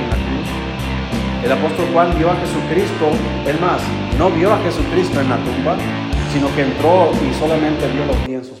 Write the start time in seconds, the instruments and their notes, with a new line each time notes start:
Already playing: distorted electric guitar A3, overdriven electric guitar D4
0.10 picked electric bass C2, distorted electric guitar C3 E3 G3 C4 E4, overdriven electric guitar A#3 G4, kick, closed hi-hat
0.43 picked electric bass C2, distorted electric guitar G3 C4 E4, overdriven electric guitar A#3 G4, closed hi-hat
0.77 picked electric bass C2, distorted electric guitar E3 G3 C4 E4, overdriven electric guitar A#3 G4, closed hi-hat
1.11 picked electric bass C2, distorted electric guitar G3 C4 E4, overdriven electric guitar A#3 G4, snare, closed hi-hat
1.44 picked electric bass G2, distorted electric guitar E3 G3 C4 E4, overdriven electric guitar A#3 G4, closed hi-hat
1.78 picked electric bass C3, distorted electric guitar G3 C4 E4, overdriven electric guitar A#3 G4, closed hi-hat
2.11 picked electric bass D2, distorted electric guitar D3 A3 D4 F4, overdriven electric guitar F3, kick, closed hi-hat
2.44 picked electric bass D2, distorted electric guitar A3 D4 F4, closed hi-hat
2.78 picked electric bass A2, distorted electric guitar D3 A3 D4 F4, overdriven electric guitar F3, closed hi-hat
3.11 picked electric bass C2, distorted electric guitar A3 D4 F4, snare, closed hi-hat
3.44 picked electric bass D2, distorted electric guitar D3 A3 D4 F4, overdriven electric guitar F3, closed hi-hat
3.77 picked electric bass G1, distorted electric guitar A3 D4 F4, closed hi-hat
4.11 picked electric bass A1, distorted electric guitar A2 E3 A3 C#4 E4, overdriven electric guitar G4, kick, closed hi-hat
4.44 picked electric bass A1, distorted electric guitar A3 C#4 E4, overdriven electric guitar G4, closed hi-hat
4.78 picked electric bass A1, distorted electric guitar E3 A3 C#4 E4, overdriven electric guitar G4, kick, closed hi-hat
5.11 picked electric bass A1, distorted electric guitar A3 C#4 E4, overdriven electric guitar G4, snare, closed hi-hat
5.45 picked electric bass E2, distorted electric guitar E3 A3 C#4 E4, overdriven electric guitar G4, closed hi-hat
5.79 picked electric bass A2, distorted electric guitar A3 C#4 E4, overdriven electric guitar G4, closed hi-hat
6.11 picked electric bass D2, distorted electric guitar D3 A3 D4 F4, kick, crash
6.45 picked electric bass D2, distorted electric guitar A3 D4 F4, closed hi-hat
6.78 picked electric bass A2, distorted electric guitar D3 A3 D4 F4, closed hi-hat
7.12 picked electric bass C2, distorted electric guitar A3 D4 F4, snare, closed hi-hat
7.45 picked electric bass D2, distorted electric guitar D3 A3 D4 F4, closed hi-hat
7.79 picked electric bass D2, distorted electric guitar A3 D4 F4, closed hi-hat
8.12 picked electric bass C2, distorted electric guitar C3 E3 G3 C4 E4, overdriven electric guitar A#3 G4, kick, closed hi-hat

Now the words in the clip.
en la cruz. El apóstol Juan vio a Jesucristo, es más, no vio a Jesucristo en la tumba, sino que entró y solamente vio los lienzos